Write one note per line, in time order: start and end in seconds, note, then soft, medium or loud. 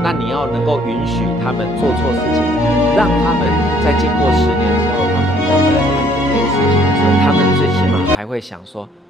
0.00 0.43 A#1 soft
0.00 0.43 A#2 soft
0.00 1.81 A#2 soft
0.00 0.24 F4 soft
0.00 0.51 A4 medium
0.25 0.69 C#4 soft
0.25 0.43 F4 soft
0.25 0.70 F4 soft
0.25 0.70 F5 soft
0.48 0.87 A#1 soft
0.48 0.87 A#2 soft
0.48 1.11 C#4 soft
0.48 1.59 A#4 soft
0.48 1.34 C#5 soft
0.70 1.12 C#4 soft
0.70 1.13 F4 soft
0.70 1.12 F5 soft
0.92 1.32 A#1 soft
0.92 1.31 A#2 soft
0.92 1.81 F3 soft
1.14 1.57 C#4 soft
1.14 1.36 D#4 soft
1.14 1.57 F4 soft
1.14 1.55 F5 soft
1.35 1.75 A#1 soft
1.35 1.74 A#2 soft
1.35 1.76 G#3 soft
1.35 1.79 F4 soft
1.35 1.77 G#4 soft
1.35 1.81 C#5 soft
1.56 1.79 C#4 soft
1.56 1.81 F4 soft
1.56 1.78 F5 soft
1.78 2.15 D#2 medium
1.78 2.60 D#3 soft
1.78 1.89 F#3 soft
1.78 2.19 A#3 soft
1.78 2.62 A#3 soft
1.78 1.89 D#4 soft
1.78 2.20 A#4 soft
1.78 1.88 D#5 soft
1.78 2.60 F#5 soft
1.78 4.93 A#5 soft
1.88 1.99 A#3 soft
1.88 1.99 F#4 soft
1.88 2.00 F#5 soft
1.98 2.10 F#3 soft
1.98 3.56 A#3 soft
1.98 2.10 D#4 soft
1.98 2.10 D#5 soft
2.09 2.19 A#3 soft
2.09 2.19 F#4 soft
2.09 2.19 F#5 soft
2.17 2.55 D#2 soft
2.17 2.28 F#3 soft
2.17 2.28 D#4 soft
2.17 2.58 D#4 medium
2.17 2.60 F#4 soft
2.17 2.58 D#5 medium
2.17 2.28 D#5 soft
2.28 2.39 A#3 soft
2.28 2.39 F#4 soft
2.28 2.39 F#5 soft
2.38 2.49 F#3 soft
2.38 2.60 D#4 soft
2.38 2.49 D#4 soft
2.38 2.49 D#5 soft
2.47 2.57 A#3 soft
2.47 2.58 F#4 soft
2.47 2.58 F#5 soft
2.56 2.94 A#1 soft
2.56 3.39 A#2 soft
2.56 2.68 A#3 soft
2.56 3.17 D4 medium
2.56 2.68 F4 soft
2.56 3.17 D5 medium
2.56 3.38 G#5 soft
2.56 2.67 A#5 soft
2.60 3.40 B3 soft
2.67 2.79 B3 soft
2.67 2.79 D4 soft
2.67 2.78 G#5 soft
2.77 3.39 F3 soft
2.77 2.89 A#3 soft
2.77 2.89 F4 soft
2.77 2.88 A#5 soft
2.87 2.98 B3 soft
2.87 2.98 D4 soft
2.87 2.98 G#5 soft
2.97 3.33 A#1 soft
2.97 3.08 A#3 soft
2.97 3.08 F4 soft
2.97 3.39 G#4 soft
2.97 3.07 A#5 soft
3.07 3.18 B3 soft
3.07 3.18 D4 soft
3.07 3.18 G#5 soft
3.17 3.38 A#3 soft
3.17 3.28 A#3 soft
3.17 3.39 F4 soft
3.17 3.28 F4 soft
3.17 3.37 A#4 medium
3.17 3.28 A#5 soft
3.28 3.38 B3 soft
3.28 3.38 D4 soft
3.28 3.38 G#5 soft
3.37 3.73 D#2 soft
3.37 4.16 D#3 soft
3.37 4.15 G#3 soft
3.37 3.47 A#3 soft
3.37 4.97 A#3 soft
3.37 3.47 F#4 soft
3.37 4.17 G#4 medium
3.37 5.78 F#5 soft
3.37 3.48 F#5 soft
3.48 3.58 D#4 soft
3.48 3.58 A#4 soft
3.48 3.58 A#5 soft
3.57 4.35 A#3 soft
3.57 3.67 A#3 soft
3.57 3.67 F#4 soft
3.57 3.68 F#5 soft
3.67 3.77 D#4 soft
3.67 3.77 A#4 soft
3.67 3.77 A#5 soft
3.76 4.12 D#2 soft
3.76 3.86 A#3 soft
3.76 3.86 F#4 soft
3.76 4.55 F#4 soft
3.76 3.87 F#5 soft
3.86 3.96 D#4 soft
3.86 3.97 A#4 soft
3.86 3.97 A#5 soft
3.96 4.07 A#3 soft
3.96 4.76 D#4 soft
3.96 4.07 F#4 soft
3.96 4.07 F#5 soft
4.06 4.17 D#4 soft
4.06 4.17 A#4 soft
4.06 4.16 A#5 soft
4.15 4.52 D#2 soft
4.15 4.98 D#3 soft
4.15 4.57 F#3 medium
4.15 4.25 A#3 soft
4.15 4.55 F#4 medium
4.15 4.26 F#4 soft
4.15 4.26 F#5 soft
4.26 4.37 D#4 soft
4.26 4.37 A#4 soft
4.26 4.37 A#5 soft
4.36 5.76 A#3 soft
4.36 4.47 A#3 soft
4.36 4.47 F#4 soft
4.36 4.46 F#5 soft
4.46 4.57 D#4 soft
4.46 4.58 A#4 soft
4.46 4.57 A#5 soft
4.56 4.92 D#2 medium
4.56 4.95 G#3 medium
4.56 4.67 A#3 soft
4.56 4.67 F#4 soft
4.56 4.95 G#4 medium
4.56 4.67 F#5 soft
4.67 4.77 D#4 soft
4.67 4.77 A#4 soft
4.67 4.77 A#5 soft
4.76 4.88 A#3 soft
4.76 4.98 D#4 soft
4.76 4.87 F#4 soft
4.76 4.86 F#5 soft
4.86 4.98 D#4 soft
4.86 4.98 A#4 soft
4.86 4.97 A#5 soft
4.95 5.76 F#2 soft
4.95 5.32 F#2 medium
4.95 5.35 A#3 medium
4.95 5.06 A#3 soft
4.95 8.03 C#4 soft
4.95 5.06 F#4 soft
4.95 5.35 A#4 medium
4.95 5.74 A#5 soft
4.95 5.05 C#6 soft
5.04 5.17 C#4 soft
5.04 5.17 A#4 soft
5.04 5.15 A#5 soft
5.16 5.73 C#3 soft
5.16 5.27 A#3 soft
5.16 5.27 F#4 soft
5.16 5.26 C#6 soft
5.27 5.36 C#4 soft
5.27 5.37 A#4 soft
5.27 5.37 A#5 soft
5.35 5.70 F#2 medium
5.35 5.45 A#3 soft
5.35 5.75 D#4 medium
5.35 5.76 F#4 soft
5.35 5.45 F#4 soft
5.35 5.74 D#5 medium
5.35 5.46 C#6 soft
5.48 5.56 C#4 soft
5.48 5.56 A#4 soft
5.48 5.56 A#5 soft
5.55 5.66 A#3 soft
5.55 6.32 C#4 soft
5.55 5.66 F#4 soft
5.55 5.66 C#6 soft
5.67 5.76 C#4 soft
5.67 5.76 A#4 soft
5.67 5.76 A#5 soft
5.74 6.09 C#2 medium
5.74 6.54 C#3 medium
5.74 5.85 B3 soft
5.74 6.33 C#4 medium
5.74 5.85 F4 soft
5.74 6.34 C#5 medium
5.74 6.53 F5 soft
5.74 6.54 B5 soft
5.74 5.85 C#6 soft
5.87 5.96 C#4 soft
5.87 5.95 G#4 soft
5.87 5.96 B5 soft
5.94 6.54 G#3 soft
5.94 6.05 B3 soft
5.94 6.05 F4 soft
5.94 6.05 C#6 soft
6.05 6.15 C#4 soft
6.05 6.15 G#4 soft
6.05 6.15 B5 soft
6.13 6.48 C#2 medium
6.13 6.24 B3 soft
6.13 6.53 F4 soft
6.13 6.24 F4 soft
6.13 6.24 C#6 soft
6.24 6.34 C#4 soft
6.24 6.34 G#4 soft
6.24 6.34 B5 soft
6.33 6.40 A#3 medium
6.33 6.44 B3 soft
6.33 6.44 F4 soft
6.33 6.52 A#4 medium
6.33 6.43 C#6 soft
6.45 6.54 C#4 soft
6.45 6.54 G#4 soft
6.45 6.53 B5 soft
6.53 6.86 F#2 medium
6.53 7.29 F#2 medium
6.53 7.28 G#3 medium
6.53 6.62 A#3 medium
6.53 6.62 F#4 soft
6.53 7.30 G#4 medium
6.53 8.04 F#5 medium
6.53 7.80 A#5 medium
6.53 6.62 C#6 soft
6.62 6.72 C#4 soft
6.62 6.72 A#4 soft
6.62 6.72 A#5 soft
6.72 7.48 C#3 soft
6.72 6.82 A#3 soft
6.72 6.82 F#4 soft
6.72 6.82 C#6 soft
6.83 6.92 C#4 soft
6.83 6.92 A#4 soft
6.83 6.92 A#5 soft
6.91 7.26 F#2 medium
6.91 7.00 A#3 soft
6.91 7.68 F#4 soft
6.91 7.00 F#4 soft
6.91 7.01 C#6 soft
7.02 7.11 C#4 soft
7.02 7.11 A#4 soft
7.02 7.11 A#5 soft
7.10 7.20 A#3 soft
7.10 7.86 C#4 soft
7.10 7.21 F#4 soft
7.10 7.21 C#6 soft
7.21 7.31 C#4 soft
7.21 7.30 A#4 soft
7.21 7.31 A#5 soft
7.30 8.08 F#2 medium
7.30 7.64 F#2 medium
7.30 7.68 F#3 medium
7.30 7.40 A#3 medium
7.30 7.68 F#4 medium
7.30 7.40 F#4 medium
7.30 7.39 C#6 medium
7.40 7.50 C#4 soft
7.40 7.50 A#4 soft
7.40 7.49 A#5 soft
7.50 8.09 C#3 soft
7.50 7.59 A#3 medium
7.50 7.59 F#4 medium
7.50 7.59 C#6 soft
7.60 7.69 C#4 soft
7.60 7.69 A#4 soft
7.60 7.69 A#5 soft
7.69 8.03 F#2 medium
7.69 7.78 A#3 medium
7.69 8.15 F#4 soft
7.69 7.78 F#4 soft
7.69 7.78 C#6 soft
7.79 7.88 C#4 soft
7.79 7.88 A#4 soft
7.79 7.88 A#5 soft
7.88 7.98 A#3 medium
7.88 8.08 C#4 soft
7.88 7.98 F#4 medium
7.88 7.97 C#6 medium
7.98 8.07 C#4 soft
7.98 8.07 A#4 soft
7.98 8.08 A#5 soft
8.07 8.15 D#2 medium
8.07 8.15 D#3 medium
8.07 8.15 C4 medium
8.07 8.15 D#4 medium
8.07 8.15 F#4 medium
8.07 8.15 D#5 loud
8.07 8.15 F#5 medium
8.07 8.14 C6 medium
8.07 8.15 D#6 medium